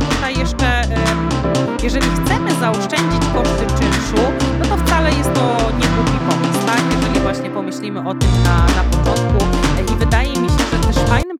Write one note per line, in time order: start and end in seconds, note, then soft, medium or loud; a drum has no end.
0.00 0.09 F1 soft
0.00 0.11 D3 medium
0.00 0.55 A#3 medium
0.00 0.55 C5 medium
0.00 0.55 D5 medium
0.00 0.55 F5 medium
0.00 snare medium
0.00 riser medium
0.11 0.20 F1 medium
0.11 snare loud
0.11 clap loud
0.11 closed hi-hat medium
0.25 closed hi-hat soft
0.35 0.51 A#1 medium
0.35 0.46 E3 medium
0.35 closed hi-hat medium
0.59 1.48 C2 loud
0.59 0.70 C3 medium
0.59 8.17 C3 medium
0.59 8.17 C4 medium
0.59 8.17 D4 medium
0.59 8.17 E4 medium
0.59 snare soft
0.59 closed hi-hat medium
0.83 closed hi-hat medium
0.96 1.30 E3 medium
0.96 snare soft
1.07 clap loud
1.07 closed hi-hat medium
1.31 1.41 C3 medium
1.31 snare medium
1.31 closed hi-hat medium
1.44 1.53 E3 medium
1.44 1.63 C4 medium
1.44 1.63 E4 medium
1.44 1.63 G4 medium
1.44 1.63 D5 medium
1.54 1.65 C3 medium
1.54 snare soft
1.54 closed hi-hat medium
1.68 1.76 A#3 loud
1.79 2.19 G1 loud
1.79 closed hi-hat medium
2.02 2.25 E3 loud
2.02 clap loud
2.02 closed hi-hat medium
2.26 2.34 G1 medium
2.26 2.37 C3 medium
2.26 snare medium
2.26 closed hi-hat medium
2.39 2.73 E3 medium
2.50 snare medium
2.50 closed hi-hat medium
2.73 2.86 G3 loud
2.73 closed hi-hat medium
2.97 3.20 E3 loud
2.97 clap loud
2.97 closed hi-hat medium
3.11 3.62 G1 loud
3.21 3.32 E3 medium
3.21 snare medium
3.21 closed hi-hat medium
3.34 3.53 C4 medium
3.34 3.53 E4 medium
3.34 3.53 G4 medium
3.34 3.53 D5 loud
3.45 3.56 E3 medium
3.45 snare medium
3.45 open hi-hat medium
3.58 3.68 G3 medium
3.58 closed hi-hat soft
3.69 3.98 C2 loud
3.69 3.81 C3 medium
3.69 closed hi-hat medium
3.82 3.92 E3 medium
3.82 snare medium
3.93 clap loud
3.93 closed hi-hat medium
4.06 4.18 G1 medium
4.06 closed hi-hat soft
4.16 4.32 C2 loud
4.16 4.27 E3 medium
4.16 4.36 C4 medium
4.16 4.36 E4 medium
4.16 4.36 G4 medium
4.16 4.36 C5 medium
4.16 snare medium
4.16 closed hi-hat medium
4.40 5.29 C2 loud
4.40 4.51 C3 medium
4.40 snare medium
4.40 closed hi-hat medium
4.64 snare medium
4.64 closed hi-hat medium
4.78 5.11 E3 medium
4.88 snare medium
4.88 clap loud
4.88 closed hi-hat medium
5.12 5.23 C3 medium
5.12 snare medium
5.12 closed hi-hat medium
5.24 5.35 E3 medium
5.24 5.44 C4 medium
5.24 5.44 E4 medium
5.24 5.44 G4 medium
5.24 5.44 D5 medium
5.35 5.46 C3 medium
5.35 snare medium
5.35 closed hi-hat medium
5.48 5.57 A#3 medium
5.59 6.00 G1 loud
5.59 snare medium
5.59 closed hi-hat medium
5.83 6.06 E3 loud
5.83 snare medium
5.83 clap loud
5.83 closed hi-hat medium
6.07 6.15 G1 medium
6.07 6.18 C3 medium
6.07 snare medium
6.07 closed hi-hat medium
6.20 6.54 E3 medium
6.31 snare medium
6.31 closed hi-hat medium
6.44 snare medium
6.54 6.67 G3 loud
6.54 snare medium
6.54 closed hi-hat medium
6.61 closed hi-hat medium
6.67 snare medium
6.67 closed hi-hat medium
6.73 closed hi-hat medium
6.78 7.01 E3 loud
6.78 snare loud
6.78 clap loud
6.78 closed hi-hat medium
6.91 7.26 G1 loud
6.91 snare medium
6.91 closed hi-hat medium
7.02 7.13 E3 medium
7.02 snare loud
7.02 closed hi-hat medium
7.15 7.26 C4 medium
7.15 7.26 E4 medium
7.15 7.26 G4 medium
7.15 7.26 D5 loud
7.15 snare medium
7.15 closed hi-hat medium
8.21 9.10 A#1 loud
8.21 8.68 A#2 medium
8.21 11.23 A#3 medium
8.21 11.23 F4 medium
8.21 11.23 C5 medium
8.21 11.23 D5 medium
8.21 kick loud
8.21 closed hi-hat medium
8.21 closed hi-hat soft
8.21 crash loud
8.35 closed hi-hat soft
8.45 snare medium
8.45 closed hi-hat medium
8.58 kick loud
8.58 closed hi-hat soft
8.69 snare loud
8.69 clap loud
8.69 closed hi-hat medium
8.69 closed hi-hat soft
8.92 9.04 D3 medium
8.92 closed hi-hat medium
9.06 9.25 A#3 medium
9.06 9.25 D4 medium
9.06 9.25 F4 medium
9.06 9.25 C5 medium
9.06 snare soft
9.06 closed hi-hat soft
9.16 9.28 A#2 medium
9.16 closed hi-hat soft
9.16 closed hi-hat medium
9.29 9.38 A#2 medium
9.29 kick loud
9.40 9.81 F1 loud
9.40 9.63 F3 medium
9.40 snare soft
9.40 closed hi-hat medium
9.53 snare medium
9.53 closed hi-hat soft
9.63 9.75 D3 medium
9.63 snare loud
9.63 clap loud
9.63 closed hi-hat soft
9.63 closed hi-hat medium
9.77 closed hi-hat soft
9.87 9.96 F1 medium
9.87 9.94 A3 medium
9.87 closed hi-hat medium
10.01 10.10 D3 medium
10.01 kick medium
10.01 closed hi-hat soft
10.12 kick loud
10.12 closed hi-hat soft
10.12 closed hi-hat medium
10.25 closed hi-hat soft
10.35 10.47 F3 medium
10.35 closed hi-hat medium
10.48 10.57 D3 loud
10.48 kick medium
10.48 closed hi-hat soft
10.59 snare loud
10.59 clap loud
10.59 closed hi-hat soft
10.59 closed hi-hat medium
10.72 11.23 F1 loud
10.72 10.82 E3 medium
10.72 snare medium
10.83 10.89 A3 medium
10.83 kick loud
10.83 closed hi-hat medium
10.96 11.05 D3 medium
10.96 11.15 A#3 medium
10.96 11.15 D4 medium
10.96 11.15 F4 medium
10.96 11.15 C5 loud
10.96 snare medium
10.96 closed hi-hat soft
11.07 11.18 A2 loud
11.07 closed hi-hat soft
11.07 open hi-hat medium